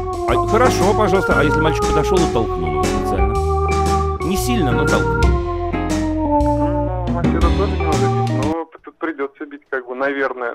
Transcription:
Already playing: F#4
0.12 F1 F4, open hi-hat
0.28 G#1, kick, open hi-hat
0.47 snare
0.64 F3 C4 D#4 F#4 G#4, snare
0.80 snare, closed hi-hat
1.14 G#1 A#4, open hi-hat
1.31 A#1 G#3 C#4 D4, kick, open hi-hat
1.66 G#4
1.81 B1, snare, closed hi-hat
2.16 F#4, snare, ride
2.32 F1
2.67 F#4
2.83 G#3 C#4 D4, snare, closed hi-hat
3.18 G4, kick
3.34 D#2, kick, open hi-hat
3.69 G4, snare
3.86 snare, closed hi-hat
4.20 D#2 F#4, open hi-hat
4.37 A#1, kick, open hi-hat
4.70 D#3 G3 C#4 F#4 A#4
4.87 snare, closed hi-hat
5.22 F4, kick, ride
5.37 F1
5.73 F3 C4 D#4 G#4
5.90 D#4, snare, closed hi-hat
6.25 D4
6.39 A#1, kick, open hi-hat
7.07 high tom
7.24 D2 D#3 G3 C#4 F#4, high tom
7.41 D#2 D#3 G3 C#4 F#4, kick, crash
7.80 G4
7.92 A#2, kick, snare, hi-hat pedal, ride
8.27 D#4, ride
8.42 G2, kick, ride

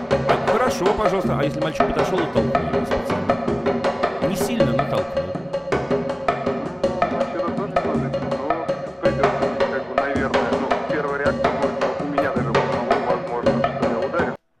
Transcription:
0.11 bombo low, cowbell, djembe slap, low conga, djembe bass
0.29 bombo rim, djembe slap, high conga
0.47 bombo rim, cowbell, djembe slap
0.67 cowbell, djembe tone
0.86 bombo rim, djembe slap, high conga
1.05 bombo rim, cowbell, djembe slap, djembe tone, high conga
1.23 bombo low, djembe bass, low conga
1.43 cowbell, high conga
1.62 cowbell, djembe slap
1.80 bombo rim, djembe tone
1.99 cowbell, djembe slap, high conga
2.17 djembe slap, djembe tone
2.36 bombo low, cowbell, djembe tone, djembe bass, low conga
2.55 bombo rim, djembe slap, djembe tone, high conga
2.73 bombo rim, cowbell, djembe tone
2.91 cowbell, djembe slap
3.10 bombo rim, djembe slap, high conga
3.29 bombo rim, cowbell, djembe slap, djembe tone, high conga
3.48 bombo low, djembe tone, djembe bass, low conga
3.66 cowbell, djembe tone, high conga
3.84 cowbell, djembe slap
4.03 bombo rim, djembe slap
4.22 cowbell, djembe tone, high conga
4.41 djembe slap, djembe tone
4.60 bombo low, cowbell, djembe slap, djembe bass, low conga
4.79 bombo rim, djembe slap, high conga
4.97 bombo rim, cowbell, djembe slap
5.17 cowbell
5.35 bombo rim, djembe slap, high conga
5.53 cowbell, djembe slap, djembe tone
5.72 bombo rim, bombo low, djembe slap, low conga, djembe bass
5.91 bombo rim, cowbell, high conga, djembe tone
6.09 cowbell, djembe slap
6.28 bombo rim, djembe slap, low conga
6.46 bombo rim, cowbell, djembe tone, high conga
6.65 djembe slap, high conga, djembe tone
6.83 bombo low, cowbell, low conga, djembe bass
7.02 bombo rim, djembe slap, high conga
7.11 djembe tone
7.20 bombo rim, cowbell, djembe slap
7.39 cowbell
7.48 djembe tone
7.57 bombo rim, high conga
7.76 bombo rim, cowbell, djembe slap, high conga, djembe tone
7.85 djembe tone
7.94 bombo low, low conga, djembe bass
8.13 cowbell, high conga
8.22 djembe tone
8.31 cowbell, djembe slap
8.50 bombo rim
8.68 cowbell, high conga
8.87 djembe tone
9.05 bombo low, cowbell, low conga, djembe bass
9.23 bombo rim, djembe slap, high conga
9.42 bombo rim, cowbell, djembe slap, djembe tone
9.60 cowbell, djembe slap
9.79 bombo rim, djembe slap
9.98 bombo rim, cowbell, djembe slap, high conga, djembe tone
10.15 bombo low, djembe bass, low conga
10.34 cowbell, djembe slap, high conga
10.52 cowbell, djembe slap, djembe tone
10.71 bombo rim, djembe slap
10.89 cowbell, high conga
11.08 djembe slap, djembe tone
11.26 bombo low, cowbell, djembe bass, low conga
11.44 bombo rim, djembe slap, high conga
11.62 bombo rim, cowbell, djembe slap, djembe tone
11.81 cowbell, djembe slap
11.99 bombo rim, djembe slap, high conga
12.17 bombo rim, cowbell, djembe slap, djembe tone, high conga
12.36 bombo low, djembe bass, low conga
12.55 cowbell, djembe slap, high conga
12.72 cowbell, djembe slap, djembe tone
12.91 bombo rim, djembe slap
13.10 cowbell, high conga
13.27 djembe slap, djembe tone
13.46 bombo low, cowbell, djembe tone, high conga, djembe bass, low conga
13.64 bombo rim, high conga
13.82 cowbell, djembe slap, djembe tone
14.02 cowbell, high conga
14.19 bombo rim, djembe slap, high conga, djembe tone

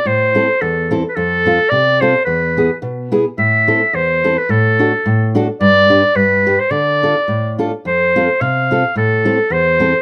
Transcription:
0.05 A2 C5
0.35 C4 E4 A4
0.61 E2 A4
0.91 C4 E4 A4
1.09 B4
1.15 F2 A4
1.46 C4 F4 A4
1.69 C3 D5
2.01 C4 F4 A4 C5
2.25 E2 B4
2.57 B3 E4 G#4
2.82 B2
3.12 B3 E4 G#4
3.38 A2 E5
3.68 C4 E4 A4
3.93 E2 C5
4.24 C4 E4 A4
4.37 B4
4.49 A2 A4
4.79 D4 F#4 A4
5.06 A2
5.35 D4 F#4 A4
5.60 G2 D5
5.90 D4 G4 B4
6.15 G2 B4
6.46 D4 G4 B4
6.59 C5
6.70 D3 D5
7.03 D4 F4 A4
7.28 A2
7.58 D4 F4 A4
7.85 F2 C5
8.16 C4 F4 A4
8.41 C3 F5
8.71 C4 F4 A4
8.96 A2 A4
9.25 C4 E4 A4
9.50 E2 C5
9.80 C4 E4 A4

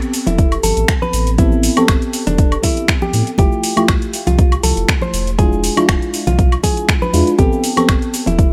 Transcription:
Already playing: B3 C4 G4 A4
0.02 closed hi-hat, cabasa
0.14 open hi-hat, cabasa
0.27 E1 E4, closed hi-hat, high conga, cabasa
0.38 kick, closed hi-hat, cabasa
0.52 closed hi-hat, cabasa, high woodblock
0.63 G1 A4, open hi-hat, high conga, cabasa
0.77 A1, closed hi-hat, cabasa
0.88 finger snap, kick, closed hi-hat, cabasa
1.02 B4, high conga, cabasa
1.13 A1, open hi-hat, cabasa
1.27 closed hi-hat, cabasa
1.38 B3 C4 E4 G4 A4, kick, closed hi-hat, high conga, cabasa
1.52 cabasa
1.63 open hi-hat, cabasa
1.76 B3 C4 G4 A4, closed hi-hat, high conga, cabasa, high woodblock
1.88 G1, finger snap, kick, closed hi-hat, cabasa, high woodblock
2.02 closed hi-hat, cabasa
2.13 open hi-hat, cabasa
2.27 E1 D4, closed hi-hat, high conga, low conga, cabasa
2.38 kick, closed hi-hat, cabasa
2.52 closed hi-hat, cabasa, high woodblock
2.63 E4, kick, open hi-hat, high conga, cabasa
2.77 closed hi-hat, cabasa
2.88 finger snap, kick, closed hi-hat, cabasa
3.02 G4, high conga, cabasa
3.13 A2, open hi-hat, cabasa
3.27 closed hi-hat, cabasa
3.38 F1 A3 E4 F4 G4, kick, closed hi-hat, high conga, cabasa
3.52 cabasa
3.64 open hi-hat, cabasa
3.76 A3 E4 F4 G4, closed hi-hat, high conga, cabasa, high woodblock
3.88 C2, finger snap, kick, closed hi-hat, cabasa, high woodblock
4.02 closed hi-hat, cabasa
4.13 open hi-hat, cabasa
4.27 C2 F4, closed hi-hat, high conga, cabasa
4.39 kick, closed hi-hat, cabasa
4.52 closed hi-hat, cabasa, high woodblock
4.63 C2 A4, open hi-hat, high conga, cabasa
4.77 F1, closed hi-hat, cabasa
4.89 finger snap, kick, closed hi-hat, cabasa
5.02 C5, high conga, cabasa
5.14 E1, open hi-hat, cabasa
5.27 closed hi-hat, cabasa
5.38 G#3 D4 E4 F4 G#4, kick, closed hi-hat, high conga, cabasa
5.53 cabasa
5.64 open hi-hat, cabasa
5.76 G#3 D4 E4 F4, closed hi-hat, high conga, cabasa, high woodblock
5.89 D1, finger snap, kick, closed hi-hat, cabasa, high woodblock
6.02 closed hi-hat, cabasa
6.14 open hi-hat, cabasa
6.27 B1 F4, closed hi-hat, high conga, low conga, cabasa
6.39 kick, closed hi-hat, cabasa
6.52 closed hi-hat, cabasa, high woodblock
6.63 G#4, kick, open hi-hat, high conga, cabasa
6.77 closed hi-hat, cabasa
6.89 finger snap, kick, closed hi-hat, cabasa
7.02 B4, high conga, cabasa
7.13 E2 G#3 D4 E4 F4, open hi-hat, cabasa
7.27 closed hi-hat, cabasa
7.38 A1 B3 C4 G4 A4, kick, closed hi-hat, high conga, cabasa
7.52 cabasa
7.64 open hi-hat, cabasa
7.76 B3 C4 G4 A4, closed hi-hat, high conga, cabasa, high woodblock
7.89 G1, finger snap, kick, closed hi-hat, cabasa, high woodblock
8.02 closed hi-hat, cabasa
8.14 open hi-hat, cabasa
8.27 E1 E4, closed hi-hat, high conga, cabasa
8.39 kick, closed hi-hat, cabasa

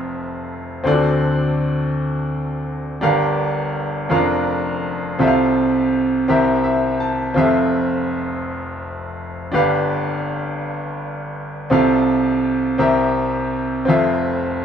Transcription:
Already playing: F1 F2 C4 F4 A4 E5
0.84 D2 D3 C4 F4 A4 D5
0.91 F#4
3.01 G1 G2 D4 G4 A#4 F5
4.09 F1 F2 C#4 F4 A#4 F5
4.15 D4
5.19 C2 C3 C4 F4 A4 E5
5.27 F5
6.28 C2 C3 C4 G4 A#4 E5
6.64 E5
7.00 A5
7.34 F1 F2 C4 F4 G4 E5
7.43 A4
9.52 G1 G2 D4 G4 B4 F5
11.70 C2 C3 C4 F4 A4 F5
12.78 C2 C3 C4 G4 A#4 E5
13.85 F1 F2 C4 F4 A4
13.89 E5

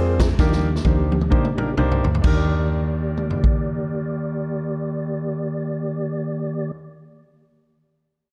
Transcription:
Already playing: F2 G#3 C4 D4 F4 G#4 A#4 C5
0.20 G#4, kick, snare, ride
0.39 D#2 D#3 F3 G3 A#3 D4 D#4 G4 A#4, kick, snare
0.52 snare
0.76 snare
0.84 D2 A#3 D4 D#4 G4 C5, kick, high tom
1.12 high tom
1.21 mid tom
1.30 A#1 A#3 D4 D#4 G4 C5, kick
1.45 mid tom
1.57 A#3 D4 D#4 G4 A#4, mid tom
1.77 C2 A#3 D4 D#4 G4 C5, mid tom
1.91 floor tom
2.04 D2, floor tom
2.15 floor tom
2.22 D#2 D#3 A#3 D4 D#4 G4 D5, kick, crash
2.26 A#4
3.17 mid tom
3.30 floor tom
3.44 kick

